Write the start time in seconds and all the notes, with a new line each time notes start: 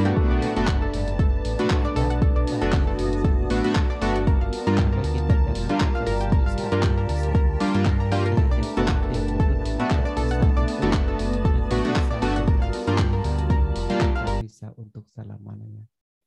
Already playing: G2 G3 F4 G4 A#4 D5 A#5 D6
0.05 A3 B3 D4 F#4 G5, closed hi-hat
0.17 A3 B3 D4 A4 B4 A5, kick, closed hi-hat
0.31 B1 D5
0.42 open hi-hat
0.56 F#1 A3 B3 D4 F#4 A4, closed hi-hat
0.68 F#5, kick, clap, closed hi-hat
0.82 A4
0.94 F#1, open hi-hat
1.02 F#4
1.08 closed hi-hat
1.19 A4, kick, closed hi-hat
1.45 A1, open hi-hat
1.59 A3 B3 D4 F#4, closed hi-hat
1.70 A4, kick, clap, closed hi-hat
1.85 D5
1.96 B1 A4, open hi-hat
2.10 F#5, closed hi-hat
2.22 A4, kick, closed hi-hat
2.36 B1 D5
2.48 open hi-hat
2.62 F#1 A3 B3 D4 F#4 A4, closed hi-hat
2.73 F#5, kick, clap, closed hi-hat
2.87 A4
2.99 F#1, open hi-hat
3.13 closed hi-hat
3.24 A4, kick, closed hi-hat
3.50 A1 A3 B3 D4 F#4, open hi-hat
3.64 A3 B3 D4 F#4, closed hi-hat
3.75 A4, kick, clap, closed hi-hat
3.90 D5
4.01 G1 A3 B3 D4 F#4 A4, open hi-hat
4.16 F#5, closed hi-hat
4.27 G3 F4 G4 A#4, kick, closed hi-hat
4.41 G1 F5
4.53 open hi-hat
4.67 G2 G3 A#3 D4 F4 A#4, closed hi-hat
4.78 G5, kick, clap, closed hi-hat
4.92 A#4
4.98 A#4
5.04 D2, open hi-hat
5.18 closed hi-hat
5.30 A#4, kick, closed hi-hat
5.55 F1, open hi-hat
5.69 G3 A#3 D4 F4, closed hi-hat
5.80 A#4, kick, clap, closed hi-hat
5.95 F5
6.06 G1 A#4, open hi-hat
6.21 G5, closed hi-hat
6.32 A#4, kick, closed hi-hat
6.46 G1 F5
6.58 open hi-hat
6.72 G2 G3 A#3 D4 F4 A#4, closed hi-hat
6.83 G5, kick, clap, closed hi-hat
6.98 A#4
7.09 D2, open hi-hat
7.23 closed hi-hat
7.35 A#4, kick, closed hi-hat
7.60 G3 A#3 D4 F4 D5, open hi-hat
7.74 G2 G3 A#3 D4 F4, closed hi-hat
7.86 A#4, kick, clap, closed hi-hat
8.00 A#5
8.12 G3 A#3 D4 F4 G5, open hi-hat
8.26 A#4, closed hi-hat
8.37 A3 B3 D4 A4 B4, kick, closed hi-hat
8.51 B1 D5
8.63 D5, open hi-hat
8.77 F#1 A3 B3 D4 F#4 A4, closed hi-hat
8.88 F#4 F#5, kick, clap, closed hi-hat
9.03 A4
9.14 F#1, open hi-hat
9.28 closed hi-hat
9.40 A4, kick, closed hi-hat
9.65 A1, open hi-hat
9.80 A3 B3 D4 F#4, closed hi-hat
9.91 A4, kick, clap, closed hi-hat
10.05 D5
10.17 B1 A4, open hi-hat
10.31 F#5, closed hi-hat
10.42 A4, kick, closed hi-hat
10.56 B1 D5
10.68 open hi-hat
10.82 F#1 A3 B3 D4 F#4 A4, closed hi-hat
10.93 F#5, kick, clap, closed hi-hat
11.08 A4
11.19 F#1, open hi-hat
11.33 closed hi-hat
11.45 A4, kick, closed hi-hat
11.71 A1 A3 B3 D4 F#4, open hi-hat
11.85 A3 B3 D4 F#4, closed hi-hat
11.96 A4, kick, clap, closed hi-hat
12.10 D5
12.22 G1 A3 B3 D4 F#4 A4, open hi-hat
12.36 F#5, closed hi-hat
12.47 G3 F4 G4 A#4, kick, closed hi-hat
12.62 G1 F5
12.73 open hi-hat
12.87 G2 G3 A#3 D4 F4 A#4, closed hi-hat
12.98 G5, kick, clap, closed hi-hat
13.13 A#4
13.24 D2, open hi-hat
13.39 closed hi-hat
13.50 A#4, kick, closed hi-hat
13.63 A#4
13.76 F1, open hi-hat
13.90 G3 A#3 D4 F4, closed hi-hat
14.01 A#4, kick, clap, closed hi-hat
14.16 F5
14.27 G1 A#4, open hi-hat